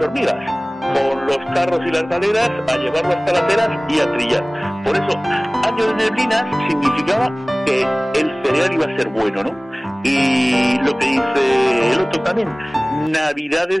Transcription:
grand piano
Already playing: F2 C3 E5
0.16 G3 F5
0.47 C4 A5
0.82 F4 C5 G5
1.16 C4
1.46 C3 C5 F5
1.79 C4
2.10 F2
2.41 D3 C5
2.72 D4 D5
3.04 D3 F5
3.36 F2 A#4 E5
3.67 D3
3.98 D4 F4 A#4 D5
4.30 D3
4.62 G2
4.93 D3 F5
5.24 F3 G5
5.54 B3 B5
5.87 D4
6.18 B3 A5
6.52 D3 B5
6.85 B3 D6
7.17 C3
7.48 G3 D5
7.82 C4 G4 C5 E5
8.17 F4
8.49 C3 G4 D5
8.84 G3
9.17 C4
9.51 E4
9.84 G2
10.16 D3 F5
10.51 G3 A#4 D5 G5
10.85 A#3
11.01 A5
11.16 D4 A4 A#4 F5
11.49 A#3 G5
11.66 E5
11.80 D3 A4 A#4 D5
12.14 A#3
12.46 D2
12.74 A2 A5

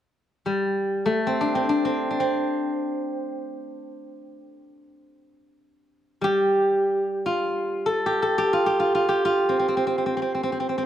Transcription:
guzheng
0.46 G3
1.06 A3
1.27 C4
1.41 D4
1.55 C4
1.69 D4
1.85 C4
2.11 D4
2.20 C4
6.21 G3 G4
7.26 F4
7.86 A4
8.06 G4
8.22 A4
8.38 G4
8.53 F4
8.66 G4
8.80 F4
8.95 F4
9.09 G4
9.25 F4
9.49 C4
9.59 C4
9.68 C4
9.77 C4
9.87 C4
9.98 C4
10.06 C4
10.17 C4
10.22 C4
10.35 C4
10.43 C4
10.52 C4
10.60 C4
10.69 C4
10.78 C4

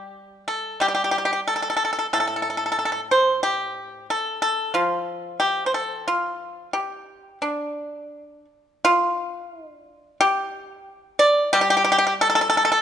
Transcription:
pipa
Already playing: G3 G4
0.48 A4
0.80 G3 G4
0.88 G4
0.95 G4
1.04 G4
1.11 G4
1.18 G4
1.25 G4
1.33 G4
1.48 A4
1.56 A4
1.62 A4
1.70 A4
1.77 A4
1.85 A4
1.93 A4
1.99 A4
2.13 A2 A4
2.20 A4
2.27 A4
2.36 A4
2.42 A4
2.50 A4
2.57 A4
2.66 A4
2.72 A4
2.79 A4
2.85 A4
2.92 A4
3.11 C5
3.43 G4
4.10 A4
4.42 A4
4.74 F3 F4
5.40 G4
5.66 C5
5.74 A4
6.08 F4
6.73 G4
7.42 D4
8.85 F4
9.73 D4
10.21 G4
11.19 D5
11.53 G3 G4
11.61 G4
11.70 G4
11.77 G4
11.84 G4
11.92 G4
11.98 G4
12.07 G4
12.21 A4
12.30 A4
12.35 A4
12.41 A4
12.50 A4
12.57 A4
12.65 A4
12.72 A4

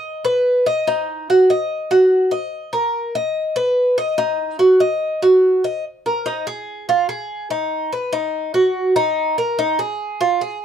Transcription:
cuban tres
Already playing: D#5
0.25 B4
0.66 D#5
0.88 D#4
1.30 F#4
1.50 D#5
1.91 F#4
2.31 D#5
2.73 A#4
3.15 D#5
3.56 B4
3.98 D#5
4.18 D#4
4.59 F#4
4.80 D#5
5.22 F#4
5.64 D#5
6.06 A#4
6.26 D#4
6.47 G#4
6.89 F4
7.09 G#4
7.50 D#4
7.93 B4
8.13 D#4
8.54 F#4
8.96 D#4
9.38 A#4
9.59 D#4
9.79 G#4
10.21 F4
10.41 G#4

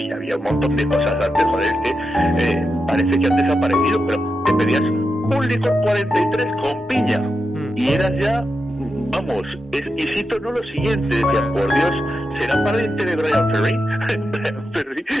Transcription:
grand piano
Already playing: A2 G#3 C#4 E4 E5
0.50 D2
0.91 D5
1.35 D4 E4 A5
2.15 E2 F#3 B3 D4 F#4 G#5
2.92 F#2
3.30 F#5
3.73 E4 G#4 C#6
4.45 G#2 F#3 A#3 D#4 G#4 C6
5.24 A2
5.66 D#5
6.11 D#4 G#4 A5
6.95 G#2 G#3 B3 D#4 G#4 F#5
7.87 C#2 C#5
8.91 G#3
9.86 E4 G#4
10.77 C#2
11.23 C#5 C#6
11.70 E4 G#4 G#5 G#6
12.51 G#2 G#3 C#4 D#4 G#4 F#5 F#6
13.32 A2 E5 E6
14.12 G#3

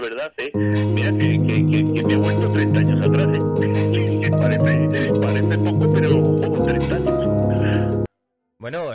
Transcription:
felt piano
0.54 G#2
0.72 D#4
0.89 F4
1.06 D#4
1.21 D#3
1.39 B3
1.56 D#3
1.72 D#4
1.89 A#4
2.04 G#2
2.22 D#4
2.37 F4
2.54 D#4
2.71 D#3
2.87 B3
3.05 D#3 G#4
3.24 D#4
3.40 A#4
3.56 G#2 A#4
3.75 D#4
3.92 F4
4.09 D#4
4.26 D#3
4.32 D#5
4.43 B3
4.60 D#3 C#5
4.77 D#4
4.93 G#4
5.08 G#2 B4
5.26 D#4
5.43 F4
5.59 D#4
5.75 D#3
5.81 A#4
5.92 B3
6.08 D#3 G#4
6.25 D#4
6.42 G#4
6.58 C#2 B4
6.76 F4
6.91 F#4
7.06 F4 D#5
7.24 G#2
7.42 B3
7.58 G#2
7.75 F4
7.92 G#4

